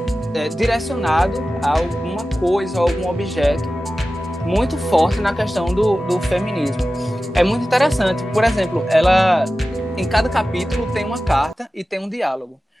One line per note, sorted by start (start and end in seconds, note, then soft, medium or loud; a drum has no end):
0.00 0.12 E2 medium
0.00 0.35 G3 medium
0.00 0.70 B3 medium
0.00 1.19 E4 medium
0.00 9.00 G4 medium
0.08 2.31 A2 medium
0.08 0.42 A2 medium
0.08 4.52 A3 medium
0.08 4.52 C4 medium
0.08 kick loud
0.08 shaker medium
0.22 mid tom medium
0.22 shaker soft
0.36 0.92 G3 medium
0.49 0.62 E5 medium
0.49 shaker medium
0.63 2.66 E2 medium
0.63 1.47 C4 medium
0.63 kick loud
0.63 clap medium
0.63 mid tom medium
0.63 shaker medium
0.79 shaker soft
0.92 2.60 G3 medium
0.92 1.05 B4 loud
1.06 mid tom medium
1.06 shaker medium
1.19 1.75 E4 medium
1.19 kick loud
1.19 shaker soft
1.35 shaker soft
1.48 2.03 C4 medium
1.48 1.61 E5 medium
1.48 mid tom medium
1.63 shaker medium
1.75 3.43 E4 medium
1.75 kick medium
1.75 clap loud
1.75 shaker medium
1.90 2.03 B4 medium
1.90 mid tom medium
1.90 shaker soft
2.03 2.87 C4 medium
2.19 shaker medium
2.31 4.60 A2 medium
2.31 kick medium
2.31 mid tom medium
2.31 shaker medium
2.46 2.59 E5 medium
2.46 shaker soft
2.60 3.15 G3 medium
2.74 mid tom medium
2.74 shaker medium
2.87 4.48 E2 medium
2.87 3.71 C4 medium
2.87 3.01 B4 medium
2.87 kick loud
2.87 clap medium
2.87 shaker soft
3.03 shaker soft
3.15 4.83 G3 medium
3.15 mid tom medium
3.30 shaker medium
3.43 4.00 E4 medium
3.43 3.56 E5 medium
3.43 kick medium
3.43 shaker soft
3.58 mid tom medium
3.58 shaker soft
3.72 4.27 C4 medium
3.85 3.98 A5 medium
3.85 shaker medium
3.99 5.67 E4 medium
3.99 kick medium
3.99 clap medium
3.99 mid tom medium
3.99 shaker soft
4.14 shaker soft
4.24 5.18 C4 medium
4.24 shaker soft
4.33 shaker soft
4.40 4.54 E5 medium
4.40 mid tom medium
4.55 5.74 E2 loud
4.55 6.79 E2 medium
4.55 9.00 E3 medium
4.55 6.78 B3 medium
4.55 kick medium
4.55 mid tom medium
4.55 shaker medium
4.70 shaker soft
4.82 5.39 G3 medium
4.82 4.96 B4 medium
4.98 shaker medium
5.04 mid tom medium
5.12 5.96 B3 medium
5.12 kick loud
5.12 clap medium
5.12 shaker soft
5.27 shaker soft
5.39 7.08 G3 medium
5.39 5.53 E5 medium
5.39 mid tom medium
5.55 shaker medium
5.67 6.24 E4 medium
5.67 kick medium
5.67 shaker soft
5.81 5.95 B4 medium
5.81 mid tom medium
5.81 shaker soft
5.94 7.28 B2 medium
5.94 6.52 B3 medium
6.10 shaker medium
6.24 7.92 E4 medium
6.24 kick medium
6.24 clap medium
6.24 mid tom medium
6.24 shaker medium
6.37 6.50 E5 medium
6.37 shaker soft
6.52 7.37 B3 medium
6.65 mid tom medium
6.65 shaker medium
6.79 9.09 E2 medium
6.79 11.53 A3 medium
6.79 6.93 B4 loud
6.79 kick loud
6.79 shaker medium
6.94 shaker soft
7.07 7.64 G3 medium
7.07 mid tom medium
7.23 shaker medium
7.35 8.96 B2 medium
7.35 8.20 B3 medium
7.35 7.49 E5 medium
7.35 kick medium
7.35 clap medium
7.35 shaker soft
7.49 mid tom medium
7.49 shaker soft
7.64 9.31 G3 medium
7.77 7.91 B4 medium
7.77 shaker medium
7.92 8.48 E4 medium
7.92 kick loud
7.92 mid tom medium
7.92 shaker soft
8.06 shaker soft
8.20 8.76 B3 medium
8.34 8.47 E5 medium
8.34 mid tom medium
8.34 shaker medium
8.47 10.16 E4 medium
8.47 kick medium
8.47 clap medium
8.47 shaker soft
8.63 shaker soft
8.75 9.66 B3 medium
8.75 8.89 B4 medium
8.75 mid tom medium
8.91 shaker medium
9.02 9.38 A2 medium
9.02 11.27 A2 medium
9.02 11.53 C4 medium
9.02 11.53 G4 medium
9.02 kick loud
9.02 shaker soft
9.18 mid tom medium
9.18 shaker soft
9.32 9.88 G3 medium
9.32 9.46 E5 medium
9.46 shaker medium
9.60 11.53 E2 medium
9.60 10.44 C4 medium
9.60 kick medium
9.60 clap medium
9.60 mid tom medium
9.60 shaker soft
9.73 9.87 B4 loud
9.73 shaker soft
9.88 11.53 G3 medium
10.02 mid tom medium
10.02 shaker medium
10.16 10.72 E4 medium
10.16 kick loud
10.16 shaker soft
10.29 10.43 E5 medium
10.29 shaker soft
10.44 11.00 C4 medium
10.44 mid tom medium
10.60 shaker medium
10.71 11.53 E4 medium
10.71 10.85 B4 loud
10.71 kick medium
10.71 clap medium
10.71 shaker soft
10.88 mid tom medium
10.88 shaker soft
10.92 shaker soft
10.95 shaker soft
10.99 11.53 C4 medium
10.99 shaker soft
11.16 shaker medium
11.27 11.53 A2 medium
11.27 11.41 E5 medium
11.27 kick loud
11.27 mid tom medium
11.27 shaker soft
11.44 shaker soft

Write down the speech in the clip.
é direcionado a alguma coisa, a algum objeto muito forte na questão do, do feminismo. É muito interessante. Por exemplo, ela em cada capítulo tem uma carta e tem um diálogo.